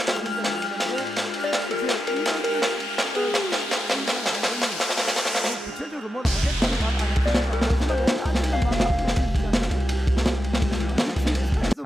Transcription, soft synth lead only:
1.44 D5
1.53 D5
1.71 A#4
2.08 A#4
2.44 A#4
3.16 G#4
7.26 D5
7.35 D5
7.53 A#4
7.90 C5
8.53 F5
8.72 F5

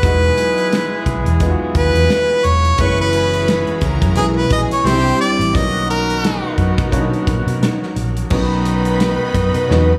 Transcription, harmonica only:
Already playing: B4
1.77 B4
2.46 C#5
2.81 B4
3.01 B4
4.17 G#4
4.37 B4
4.52 D#5
4.72 C#5
4.86 C5
5.20 D5
5.55 D#5
5.90 A#4

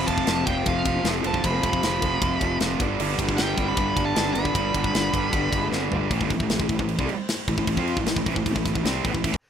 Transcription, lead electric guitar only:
0.07 A5
0.46 G5
0.68 F5
1.27 A5
1.46 B5
3.37 G5
3.68 B5
4.05 A5
4.34 B5

